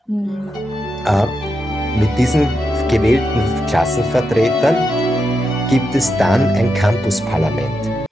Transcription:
0.25 4.86 D2 soft
0.25 4.86 D3 soft
0.25 0.53 F#3 soft
0.25 0.53 F#4 soft
0.54 0.84 A3 soft
0.54 0.84 A4 soft
0.54 0.60 F#5 soft
0.69 1.40 A5 soft
0.84 1.13 F#3 soft
0.84 1.13 F#4 soft
1.13 1.42 A3 soft
1.13 1.42 A4 soft
1.42 1.70 G3 soft
1.42 1.70 E4 soft
1.42 1.50 G4 soft
1.42 2.00 G5 soft
1.72 2.01 B3 soft
1.72 2.01 G4 soft
1.72 2.00 A4 soft
2.00 2.30 G3 soft
2.00 2.30 E4 soft
2.00 2.30 B4 soft
2.00 2.58 F#5 medium
2.29 2.58 B3 soft
2.29 2.59 F#4 soft
2.29 2.59 G4 soft
2.58 2.85 C#4 soft
2.58 2.85 E4 soft
2.58 3.74 G4 soft
2.58 3.01 E5 medium
2.87 3.16 A3 soft
2.87 3.15 C#4 soft
3.03 3.17 G5 medium
3.16 3.44 C#4 soft
3.16 3.45 E4 soft
3.16 3.60 F#5 medium
3.45 3.74 A3 soft
3.45 3.73 C#4 soft
3.61 3.73 E5 medium
3.74 4.01 C#4 soft
3.74 4.01 F#4 soft
3.74 4.30 F#4 soft
3.74 4.16 E5 medium
4.02 4.31 A#3 soft
4.02 4.31 E4 soft
4.18 4.23 D5 medium
4.32 4.61 C#4 soft
4.32 4.89 F#4 medium
4.32 4.61 F#4 soft
4.32 4.74 E5 medium
4.61 4.90 A#3 soft
4.61 4.90 E4 soft
4.76 4.90 F#5 medium
4.88 6.05 B1 medium
4.88 6.05 B2 medium
4.88 5.16 D4 soft
4.88 5.47 E4 medium
4.88 5.16 F#4 soft
4.88 5.18 E5 medium
5.17 5.47 B3 soft
5.17 5.46 D4 soft
5.17 5.46 D5 medium
5.46 6.04 D4 soft
5.46 5.74 D4 soft
5.46 5.76 F#4 soft
5.46 5.75 F#5 medium
5.75 6.05 B3 soft
5.75 6.05 D4 soft
5.75 5.90 G5 medium
5.90 6.04 F#5 medium
6.04 7.22 G1 soft
6.04 7.22 G2 soft
6.04 6.32 G3 soft
6.04 6.32 E4 soft
6.04 6.34 E4 soft
6.04 6.61 E5 medium
6.34 6.63 B3 soft
6.34 6.42 G4 soft
6.34 6.63 G4 soft
6.62 6.92 G3 soft
6.62 6.92 E4 soft
6.62 7.21 B4 soft
6.62 7.20 D5 medium
6.92 7.22 B3 soft
6.92 7.22 G4 soft
7.21 8.06 A1 soft
7.21 7.74 A2 soft
7.21 7.49 C#4 soft
7.21 7.49 E4 soft
7.21 8.06 A4 soft
7.21 7.80 D5 medium
7.51 7.81 A3 soft
7.51 7.80 C#4 soft
7.80 7.95 A2 soft
7.80 8.06 C#4 soft
7.80 8.06 E4 soft
7.80 8.06 C#5 soft
7.96 8.06 C#3 soft

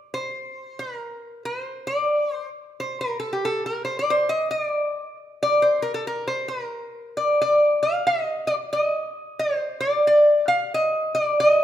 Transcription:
0.14 0.81 C5 medium
0.79 1.45 A#4 medium
1.45 1.86 C5 medium
1.87 2.33 D5 medium
2.33 2.48 C5 medium
2.80 2.99 C5 medium
3.01 3.19 A#4 medium
3.20 3.32 A4 medium
3.33 3.45 G4 medium
3.45 3.63 A4 medium
3.66 3.84 A#4 medium
3.85 3.97 C5 medium
3.99 4.11 D5 medium
4.10 4.31 C5 medium
4.29 4.50 D#5 medium
4.51 5.17 D5 medium
5.43 5.63 D5 loud
5.62 5.82 C5 medium
5.82 5.94 A#4 medium
5.94 6.07 A4 medium
6.07 6.28 A#4 medium
6.28 6.49 C5 medium
6.48 7.40 A#4 medium
7.17 7.40 D5 medium
7.42 7.82 D5 medium
7.83 8.06 F5 medium
8.07 8.47 D#5 medium
8.47 8.54 D5 medium
8.73 9.41 D#5 medium
9.39 9.80 C5 medium
9.80 10.06 D5 medium
10.07 10.48 D5 medium
10.48 10.73 F5 medium
10.74 11.14 D#5 medium
11.15 11.40 D5 medium
11.40 11.64 D#5 medium

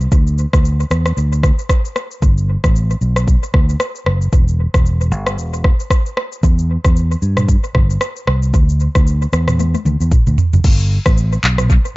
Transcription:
0.01 shaker medium
0.12 0.45 D2 loud
0.12 kick loud
0.12 shaker medium
0.27 shaker medium
0.38 shaker medium
0.53 0.83 D2 medium
0.53 kick medium
0.53 cross-stick loud
0.53 shaker medium
0.65 shaker medium
0.80 shaker soft
0.91 1.11 E2 medium
0.91 cross-stick medium
0.91 shaker medium
1.06 cross-stick medium
1.06 shaker medium
1.17 1.50 D2 loud
1.17 shaker medium
1.33 shaker medium
1.43 kick medium
1.43 cross-stick medium
1.43 shaker soft
1.59 shaker medium
1.69 kick loud
1.69 cross-stick loud
1.69 shaker medium
1.85 shaker medium
1.96 cross-stick medium
1.96 shaker medium
2.11 shaker medium
2.22 2.55 G1 loud
2.22 kick loud
2.22 shaker medium
2.38 shaker medium
2.64 2.93 A1 medium
2.64 kick medium
2.64 cross-stick medium
2.64 shaker medium
2.76 shaker medium
2.91 shaker soft
3.01 3.34 B1 medium
3.01 shaker medium
3.16 cross-stick medium
3.16 shaker medium
3.28 kick medium
3.28 shaker medium
3.43 shaker medium
3.54 3.75 D2 medium
3.54 kick loud
3.54 cross-stick medium
3.69 shaker medium
3.80 cross-stick loud
3.80 shaker medium
3.95 shaker medium
4.06 4.27 F#1 medium
4.06 cross-stick medium
4.21 shaker soft
4.33 4.66 E1 loud
4.33 kick loud
4.33 shaker medium
4.48 shaker medium
4.74 5.11 E1 medium
4.74 kick loud
4.74 cross-stick medium
4.74 shaker medium
4.86 shaker medium
5.01 shaker soft
5.11 5.38 G1 medium
5.11 shaker medium
5.27 cross-stick medium
5.27 shaker medium
5.38 5.71 E1 loud
5.38 shaker medium
5.54 shaker medium
5.64 kick medium
5.64 cross-stick medium
5.80 shaker medium
5.90 kick loud
5.90 cross-stick loud
5.90 shaker medium
6.06 shaker medium
6.17 cross-stick loud
6.32 shaker medium
6.43 6.76 E2 loud
6.43 kick loud
6.43 shaker medium
6.59 shaker medium
6.85 7.14 E2 medium
6.85 kick medium
6.85 cross-stick medium
6.85 shaker medium
6.96 shaker medium
7.11 shaker soft
7.22 7.55 G2 medium
7.22 shaker medium
7.37 cross-stick medium
7.37 mid tom medium
7.37 shaker medium
7.49 kick medium
7.49 shaker medium
7.64 shaker medium
7.75 7.96 G1 medium
7.75 kick medium
7.75 cross-stick medium
7.75 mid tom medium
7.90 shaker medium
8.01 cross-stick loud
8.01 shaker medium
8.16 shaker medium
8.27 8.54 C2 medium
8.27 cross-stick loud
8.42 shaker soft
8.54 8.87 D2 loud
8.54 kick loud
8.54 shaker medium
8.69 shaker medium
8.80 shaker medium
8.95 9.25 D2 medium
8.95 kick loud
8.95 cross-stick medium
8.95 shaker medium
9.07 shaker medium
9.22 shaker soft
9.33 9.74 E2 loud
9.33 cross-stick medium
9.33 shaker medium
9.48 cross-stick medium
9.48 mid tom medium
9.48 shaker medium
9.59 high tom medium
9.59 shaker medium
9.74 high tom medium
9.74 shaker medium
9.85 9.97 D2 medium
9.85 mid tom medium
9.85 shaker soft
10.00 10.09 E2 medium
10.00 shaker medium
10.11 kick loud
10.11 mid tom medium
10.11 shaker medium
10.27 10.36 D2 medium
10.27 mid tom medium
10.27 shaker medium
10.38 floor tom loud
10.38 shaker medium
10.53 10.62 F#1 medium
10.53 floor tom medium
10.53 shaker soft
10.64 10.97 G1 loud
10.64 kick loud
10.64 crash loud
10.64 shaker medium
10.80 shaker medium
11.06 11.36 A1 medium
11.06 kick loud
11.06 cross-stick loud
11.06 shaker medium
11.17 shaker medium
11.32 shaker soft
11.43 11.76 B1 medium
11.43 clap loud
11.43 shaker medium
11.58 cross-stick medium
11.58 mid tom medium
11.58 shaker medium
11.70 kick medium
11.70 shaker medium
11.85 shaker medium

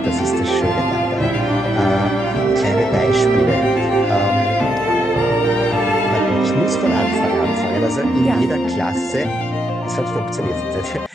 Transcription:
0.03 0.60 F2 medium
0.03 0.63 A3 medium
0.03 0.21 F4 medium
0.03 0.20 F5 loud
0.03 1.15 A5 medium
0.18 0.41 C4 soft
0.18 0.35 G4 medium
0.18 0.32 G5 medium
0.33 0.56 F4 medium
0.33 0.50 A4 loud
0.33 0.39 A5 medium
0.47 0.61 G4 loud
0.47 0.62 C5 medium
0.47 0.61 G5 medium
0.61 1.17 A1 medium
0.61 1.18 F3 medium
0.61 1.18 F4 medium
0.61 1.18 F5 medium
0.76 0.99 C4 medium
0.91 1.13 F4 medium
1.05 1.19 C5 medium
1.18 2.31 A#1 medium
1.18 2.36 G3 medium
1.18 1.36 E4 medium
1.18 1.33 E5 medium
1.18 2.36 G5 medium
1.33 1.57 D4 soft
1.33 1.50 F4 medium
1.33 1.39 F5 medium
1.47 1.63 D4 medium
1.47 1.71 G4 medium
1.47 1.62 D5 medium
1.62 1.78 E4 medium
1.62 1.85 D5 medium
1.62 1.68 E5 medium
1.76 2.20 D4 medium
1.76 2.21 D5 medium
1.76 2.00 G5 medium
1.90 2.14 D5 medium
2.05 2.29 G5 medium
2.19 2.34 F4 medium
2.19 2.34 D5 medium
2.19 2.33 F5 medium
2.33 2.90 C2 medium
2.33 2.90 A3 medium
2.33 2.65 G4 medium
2.33 3.48 E5 medium
2.33 2.41 G5 medium
2.48 2.71 C4 medium
2.63 2.86 E4 medium
2.63 2.79 A#4 loud
2.63 2.69 A#5 medium
2.77 2.91 A4 medium
2.77 2.92 C5 medium
2.77 2.91 A5 medium
2.91 3.46 A#1 medium
2.91 2.99 G3 medium
2.91 3.49 G4 loud
2.91 3.47 G5 medium
3.06 3.28 C4 medium
3.20 3.49 A#3 medium
3.20 3.42 E4 medium
3.34 3.48 C5 medium
3.47 4.56 A1 medium
3.47 4.05 C4 medium
3.47 3.64 F4 medium
3.47 4.58 F5 medium
3.47 3.62 F5 medium
3.62 3.84 C4 medium
3.62 3.75 G4 medium
3.62 3.76 G5 medium
3.76 3.98 F4 medium
3.76 3.81 A4 loud
3.76 3.82 A5 medium
3.90 4.03 G4 medium
3.90 4.12 C5 medium
3.90 4.03 G5 medium
4.03 4.31 D4 medium
4.03 4.62 F4 medium
4.03 4.26 F5 medium
4.03 4.62 F5 medium
4.18 4.40 C6 medium
4.31 4.40 C4 medium
4.31 4.54 F5 medium
4.46 4.60 C5 medium
4.59 5.14 C2 medium
4.59 4.68 A3 medium
4.59 5.18 A4 loud
4.59 5.17 D#5 medium
4.59 5.15 A5 loud
4.74 4.96 C4 medium
4.87 4.95 F3 medium
4.87 5.10 F4 medium
5.02 5.16 C5 medium
5.15 5.70 A#1 medium
5.15 5.42 F3 medium
5.15 5.72 A#4 loud
5.15 5.45 D5 medium
5.15 5.74 A#5 medium
5.30 5.52 D4 medium
5.43 6.82 G3 loud
5.43 5.66 F4 medium
5.43 5.73 G5 medium
5.58 5.72 D5 medium
5.71 6.27 G2 medium
5.71 6.14 A4 loud
5.71 6.30 F5 medium
5.71 6.16 A5 loud
5.86 6.09 A#3 soft
6.00 6.23 D#4 medium
6.15 6.28 D#4 medium
6.15 6.29 A#4 medium
6.15 6.30 D#5 medium
6.28 6.84 G2 medium
6.28 6.87 C4 medium
6.28 6.87 C5 medium
6.28 6.85 D#5 medium
6.43 6.66 A#3 medium
6.57 6.80 D#4 medium
6.71 6.86 A#4 medium
6.85 7.42 F2 medium
6.85 7.43 A3 medium
6.85 7.16 F4 loud
6.85 7.14 F5 medium
6.85 7.45 A5 medium
7.00 7.23 A3 soft
7.14 7.38 D#4 medium
7.14 7.32 A4 loud
7.14 7.20 A5 medium
7.28 7.45 G4 medium
7.28 7.44 A4 medium
7.28 7.34 G5 medium
7.43 8.02 G2 medium
7.43 8.05 A#3 medium
7.43 7.75 F4 medium
7.43 7.72 F5 medium
7.43 8.03 A#5 medium
7.59 7.83 A#3 soft
7.73 7.97 D4 soft
7.73 7.89 D#4 medium
7.73 7.90 D#5 medium
7.88 8.05 D4 medium
7.88 8.03 A#4 medium
7.88 8.05 D5 medium
8.03 8.62 F2 medium
8.03 8.64 A#3 medium
8.03 8.58 C4 medium
8.03 8.64 A#4 medium
8.03 8.65 A#5 medium
8.18 8.42 C4 soft
8.34 8.58 F4 soft
8.49 8.64 C5 medium
8.63 9.22 F2 medium
8.63 8.72 A3 medium
8.63 9.26 F5 medium
8.63 9.03 A5 medium
8.79 9.03 C4 soft
8.95 9.01 C4 medium
8.95 9.18 F4 soft
9.10 9.16 A#3 medium
9.10 9.24 C5 soft
9.24 10.37 A#2 medium
9.24 10.41 F3 soft
9.24 10.41 F4 medium
9.24 9.42 G5 medium
9.39 9.62 D4 soft
9.39 9.53 F5 medium
9.53 9.76 A#4 soft
9.53 9.71 D#5 medium
9.68 9.82 C5 medium
9.68 9.91 F5 soft
9.82 10.42 F4 medium
9.82 10.39 D5 medium
9.82 10.05 A#5 soft
9.96 10.20 D5 soft
10.11 10.34 A#4 soft
10.25 10.40 D4 soft
10.40 11.06 D#2 medium
10.40 11.06 G3 soft
10.40 11.06 C4 soft
10.40 10.99 G4 medium
10.40 10.86 D#5 medium
10.55 10.77 C4 soft
10.69 10.92 C5 soft
10.84 10.97 F5 medium
10.84 11.06 G5 soft
10.98 11.06 C5 medium
10.98 11.06 D#5 medium
10.98 11.06 C6 soft

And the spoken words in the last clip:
Das ist das Schöne dabei. Äh, kleine Beispiele. Ähm, ich muss von Anfang anfangen. Also in ja. jeder Klasse sonst funktioniert es nicht.